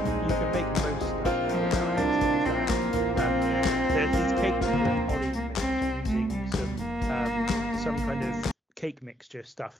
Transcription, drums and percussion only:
0.05 closed hi-hat medium
0.05 floor tom medium
0.29 kick loud
0.29 closed hi-hat medium
0.53 closed hi-hat medium
0.76 kick loud
0.76 snare loud
0.76 clap medium
0.76 closed hi-hat medium
1.01 closed hi-hat medium
1.01 floor tom medium
1.25 kick loud
1.25 closed hi-hat medium
1.49 closed hi-hat medium
1.72 kick loud
1.72 snare loud
1.72 clap loud
1.72 closed hi-hat medium
1.97 closed hi-hat medium
1.97 floor tom medium
2.21 kick loud
2.21 closed hi-hat medium
2.45 closed hi-hat medium
2.68 kick loud
2.68 snare loud
2.68 clap medium
2.68 closed hi-hat medium
2.82 closed hi-hat soft
2.93 closed hi-hat medium
2.93 floor tom medium
3.17 kick loud
3.17 closed hi-hat medium
3.42 closed hi-hat medium
3.64 kick loud
3.64 snare loud
3.64 clap medium
3.64 closed hi-hat medium
3.89 closed hi-hat medium
3.89 floor tom medium
4.13 kick loud
4.13 closed hi-hat medium
4.38 closed hi-hat medium
4.61 kick loud
4.61 snare medium
4.73 high tom medium
4.85 mid tom medium
4.97 floor tom medium
5.09 kick medium
5.09 closed hi-hat medium
5.21 snare soft
5.33 closed hi-hat medium
5.56 kick medium
5.56 snare loud
5.56 clap medium
5.56 closed hi-hat medium
5.82 closed hi-hat medium
6.05 kick medium
6.05 closed hi-hat medium
6.30 closed hi-hat medium
6.53 kick medium
6.53 snare medium
6.53 clap medium
6.53 closed hi-hat medium
6.66 closed hi-hat soft
6.77 closed hi-hat medium
7.02 kick medium
7.02 closed hi-hat medium
7.26 closed hi-hat medium
7.49 kick loud
7.49 snare loud
7.49 clap medium
7.49 closed hi-hat medium
7.74 closed hi-hat medium
7.97 kick medium
7.97 closed hi-hat medium
8.22 closed hi-hat soft
8.45 kick medium
8.45 snare medium
8.45 clap medium
8.45 closed hi-hat medium

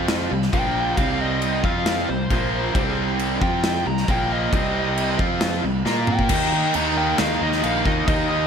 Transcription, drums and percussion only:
0.08 snare loud
0.08 crash medium
0.42 snare soft
0.53 kick loud
0.53 crash medium
0.97 kick loud
0.97 crash medium
1.42 crash medium
1.64 kick loud
1.86 snare loud
1.86 crash medium
2.30 kick loud
2.30 crash medium
2.75 kick loud
2.75 crash medium
3.19 crash medium
3.42 kick loud
3.63 snare loud
3.63 crash medium
3.97 snare soft
4.08 kick loud
4.08 crash medium
4.53 kick loud
4.53 crash medium
4.97 crash medium
5.19 kick loud
5.41 snare loud
5.41 crash medium
5.86 snare medium
6.07 mid tom medium
6.19 kick medium
6.29 kick loud
6.29 crash loud
6.29 crash medium
6.74 crash medium
7.18 snare loud
7.18 crash medium
7.52 snare soft
7.63 crash medium
7.85 kick medium
8.08 kick loud
8.08 crash medium

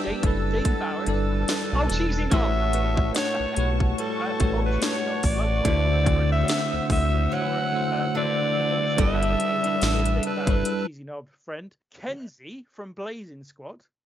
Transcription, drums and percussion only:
0.23 kick medium
0.23 closed hi-hat medium
0.65 kick medium
0.65 closed hi-hat medium
1.06 closed hi-hat medium
1.48 snare loud
1.48 closed hi-hat medium
1.90 closed hi-hat medium
2.31 kick loud
2.31 closed hi-hat medium
2.73 closed hi-hat medium
2.97 kick medium
3.15 snare loud
3.15 closed hi-hat medium
3.56 closed hi-hat medium
3.80 kick medium
3.98 closed hi-hat medium
4.40 kick medium
4.40 closed hi-hat medium
4.82 snare loud
4.82 closed hi-hat medium
5.23 kick medium
5.23 open hi-hat medium
5.65 kick loud
5.65 closed hi-hat medium
6.06 kick loud
6.06 closed hi-hat medium
6.48 snare loud
6.48 closed hi-hat medium
6.90 kick loud
6.90 open hi-hat medium
8.98 kick loud
8.98 closed hi-hat medium
9.23 closed hi-hat soft
9.40 closed hi-hat medium
9.64 closed hi-hat soft
9.82 snare loud
9.82 closed hi-hat medium
10.05 closed hi-hat medium
10.23 closed hi-hat medium
10.47 kick medium
10.47 closed hi-hat soft
10.65 closed hi-hat medium

